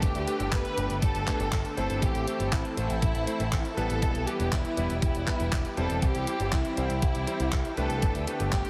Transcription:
Already playing: A3 D4 G4 B4
0.02 G1 D3 A3 B3 G4, kick, closed hi-hat
0.15 D2, closed hi-hat
0.27 A3 D4 G4 B4, closed hi-hat
0.40 G1, closed hi-hat
0.52 G1 B4, kick, clap, closed hi-hat
0.65 closed hi-hat
0.77 G1 A3 D4 G4 B4, closed hi-hat
0.90 G1, closed hi-hat
1.02 G1 A4, kick, closed hi-hat
1.15 G1, closed hi-hat
1.27 A3 D4 G4 B4, kick, clap, closed hi-hat
1.40 G1, closed hi-hat
1.52 G1, kick, clap, closed hi-hat
1.65 closed hi-hat
1.77 G1 A3 C4 E4 A4 C5, closed hi-hat
1.90 G1, closed hi-hat
2.02 A1 E3 C4 G4 A4, kick, closed hi-hat
2.15 A1, closed hi-hat
2.27 A3 C4 E4 C5, closed hi-hat
2.40 G1, closed hi-hat
2.52 A1 E4, kick, clap, closed hi-hat
2.65 closed hi-hat
2.77 A1 A3 C4 E4 C5, closed hi-hat
2.90 A1, closed hi-hat
3.02 A1, kick, closed hi-hat
3.15 A1, closed hi-hat
3.27 A3 C4 E4 C5, closed hi-hat
3.40 A1, closed hi-hat
3.52 A1, kick, clap, closed hi-hat
3.65 closed hi-hat
3.77 A1 G3 B3 E4 A4 B4, closed hi-hat
3.90 A1, closed hi-hat
4.02 E1 G3 B3 G4, kick, closed hi-hat
4.15 B1, closed hi-hat
4.27 G3 B3 E4 G4 B4, closed hi-hat
4.40 E1, closed hi-hat
4.52 E1 E4, kick, clap, closed hi-hat
4.65 closed hi-hat
4.77 E1 G3 B3 E4 B4, closed hi-hat
4.90 E1, closed hi-hat
5.02 E1 E4, kick, closed hi-hat
5.15 E1, closed hi-hat
5.27 G3 B3 E4 B4, kick, clap, closed hi-hat
5.40 E1, closed hi-hat
5.52 E1, kick, clap, closed hi-hat
5.65 closed hi-hat
5.77 E1 G3 C4 E4 A4 C5, closed hi-hat
5.90 E1, closed hi-hat
6.02 C2 G3 C4 G4, kick, closed hi-hat
6.15 C2, closed hi-hat
6.27 G3 C4 E4 C5, closed hi-hat
6.40 G1, closed hi-hat
6.52 C2 E4, kick, clap, closed hi-hat
6.65 closed hi-hat
6.77 C2 G3 C4 E4 C5, closed hi-hat
6.90 C2, closed hi-hat
7.02 C2, kick, closed hi-hat
7.15 C2, closed hi-hat
7.27 G3 C4 E4 C5, closed hi-hat
7.40 C2, closed hi-hat
7.52 C2, kick, clap, closed hi-hat
7.65 closed hi-hat
7.77 C2 A3 D4 G4 A4 B4, closed hi-hat
7.90 C2, closed hi-hat
8.02 G1 D3 A3 B3, kick, closed hi-hat
8.15 D2, closed hi-hat
8.27 A3 D4 G4 B4, closed hi-hat
8.40 G1, closed hi-hat
8.52 G1 G4, kick, clap, closed hi-hat
8.65 closed hi-hat

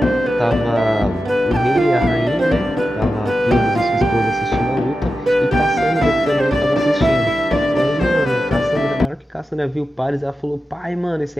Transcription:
Already playing: G2 D3
0.02 C4 C5, frame drum
0.26 B3 B4
0.51 D4 D5, frame drum
0.76 E4 E5, frame drum
0.99 G2 D3, frame drum
1.25 B3 B4, frame drum
1.51 G4 A5, frame drum
1.57 G5
1.75 F4 F5, frame drum
2.00 E4 F5, frame drum
2.07 E5
2.27 D4 D5, frame drum
2.39 C4 C5
2.51 D4 D5, frame drum
2.77 B3 B4, frame drum
3.02 frame drum
3.26 B3 B4, frame drum
3.51 G4 G5, frame drum
3.75 F4 F5, frame drum
4.01 G4 G5, frame drum
4.52 frame drum
4.77 frame drum
5.02 G2 D3, frame drum
5.26 B3 B4, frame drum
5.51 G4 G5, frame drum
5.77 F5, frame drum
5.95 F5
6.01 E4 E5, frame drum
6.26 D4 D5, frame drum
6.38 C4 C5
6.51 D4 D5, frame drum
6.75 D4 D5, frame drum
7.01 E4 E5, frame drum
7.26 E4 E5, frame drum
7.50 D4 D5, frame drum
7.75 D4 D5, frame drum
8.00 C4 C5, frame drum
8.25 B3 B4
8.51 D4 D5, frame drum
8.75 E5, frame drum
9.00 G2 D3, frame drum

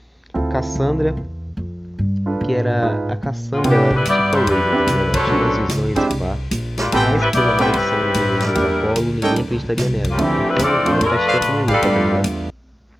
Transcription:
0.34 D2 C4 E4 F4 A4
0.75 C2
1.17 E2
1.57 F2
1.99 G2
2.26 D4 F4 A4 B4
2.41 A2
2.82 G#2 D#4 F4 G#4 B4
3.23 A#2
3.53 G#3 B3 C#4 F4
3.64 C3 E3 B3 C4 D4 E4 G4, ride
3.68 D4
3.91 G3 D4 E4 B4, kick
4.05 G2 B3 E4 G4 D5, hi-hat pedal, ride
4.32 G3 D4 E4 C5, ride
4.46 E2 G3 D4 E4 B4, ride
4.72 B3 C4 D4 E4 G4
4.86 C2, hi-hat pedal, ride
5.14 F#3 C#4 D4 A4 B4 C5 C#5, kick, ride
5.27 B1 A3 B3 C#4 D4 F#4
5.69 C#2, snare, hi-hat pedal, ride
5.96 G#3 C4 D4 E4 G4 G#4 C5 D5 E5, kick, ride
6.10 C2, ride
6.51 A#1, hi-hat pedal, ride
6.78 G3 A#3 D4 F4, snare, ride
6.92 A1 E3 A3 B3 C4 E4 G4 A4 B4 C5 G5, ride
7.20 G3 C4 E4 B4
7.33 B1 B3 E4 G4 D5, hi-hat pedal, ride
7.58 G3 A3 B3 C4 E4 G4 A4 B4 C5 G5, ride
7.73 G1 G3 C4 E4 B4, ride
8.01 muted upright bass stroke
8.14 A1, hi-hat pedal, ride
8.40 G3 D4 E4 A#4, snare, ride
8.55 E2 G3 A#3 D4 E4 G4, ride
8.96 D2, hi-hat pedal, ride
9.22 G3 A#3 C#4 D#4 A4 C#5 D#5 G5, muted upright bass stroke, ride
9.36 D#2, ride
9.50 C#2
9.64 A#1
9.77 C2, snare, hi-hat pedal, ride
10.04 kick, ride
10.09 G3 A#3 C#4 F4
10.17 D2 F3 A3 C4 D4 E4 G4, ride
10.22 E3 C4
10.44 muted upright bass stroke
10.48 G3 C4 E4 B4
10.59 E2 C4 F4 A4 D5, hi-hat pedal, ride
10.85 F3 A3 C4 D4 F4 C5, ride
11.00 F2 A3 D4 F4 B4, ride
11.27 A4 C5 D5 F5
11.41 A2, hi-hat pedal, ride
11.68 G3 D4 F4 G4 A4 B4 D5 F5, kick, ride
11.82 G2 G3 A3 B3 D4 F4, ride
12.24 E2, hi-hat pedal, ride

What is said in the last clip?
Cassandra, que era. A Cassandra, ela era tipo a Raven, tá ligado? Ela tinha umas visões e pá. Mas por uma maldição do deus Apolo, ninguém acreditaria nela. Então ela era tida como louca, tá ligado?